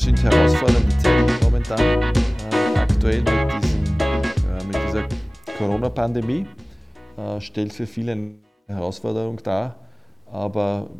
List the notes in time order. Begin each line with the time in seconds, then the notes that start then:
Already playing: B1
0.17 closed hi-hat
0.31 D#2 B3 D#4 F#4 B4, closed hi-hat
0.54 B3 D#4 F#4 B4
0.68 C#2, kick, snare, closed hi-hat
0.90 closed hi-hat
1.04 B1 B3 D#4 F#4 B4, closed hi-hat
1.28 B3 D#4 F#4 B4, snare, closed hi-hat
1.42 kick, closed hi-hat
1.65 closed hi-hat
1.77 A1 B3 D#4 F#4 B4, closed hi-hat
2.02 B3 D#4 F#4 B4
2.15 kick, snare, closed hi-hat
2.39 closed hi-hat
2.51 B3 D#4 F#4 B4, open hi-hat
2.75 B3 D#4 F#4 B4, kick, closed hi-hat
2.89 C#2, kick, closed hi-hat
3.12 closed hi-hat
3.26 C#2 C#4 E4 G#4 C#5, closed hi-hat
3.49 C#4 E4 G#4 C#5
3.63 D#2, kick, snare, closed hi-hat
3.86 closed hi-hat
4.00 C#2 C#4 E4 G#4 C#5, closed hi-hat
4.23 C#4 E4 G#4 C#5, snare, closed hi-hat
4.37 kick, closed hi-hat
4.60 closed hi-hat
4.73 C#2 C#4 E4 G#4 C#5, closed hi-hat
4.97 C#4 E4 G#4 C#5
5.10 kick, snare, closed hi-hat
5.35 closed hi-hat
5.47 C#4 E4 G#4 C#5, open hi-hat
5.71 C#4 E4 G#4 C#5, kick, closed hi-hat
5.84 B1, kick, closed hi-hat
6.07 closed hi-hat
6.21 D#2 B3 D#4 F#4 B4, closed hi-hat
6.45 B3 D#4 F#4 B4
6.58 C#2, kick, snare, closed hi-hat
6.81 closed hi-hat
6.95 B1 B3 D#4 F#4 B4, closed hi-hat
7.18 B3 D#4 F#4 B4
7.33 kick, closed hi-hat
7.55 closed hi-hat
7.69 A1 B3 D#4 F#4 B4, snare, closed hi-hat
7.92 B3 D#4 F#4 B4, closed hi-hat
8.06 kick, snare, closed hi-hat
8.30 closed hi-hat
8.42 B3 D#4 F#4 B4, open hi-hat
8.66 B3 D#4 F#4 B4, kick, closed hi-hat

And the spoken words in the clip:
sind herausfordernde Zeiten momentan. Äh, aktuell mit, diesen, mit dieser Corona-Pandemie äh, stellt für viele eine Herausforderung dar. Aber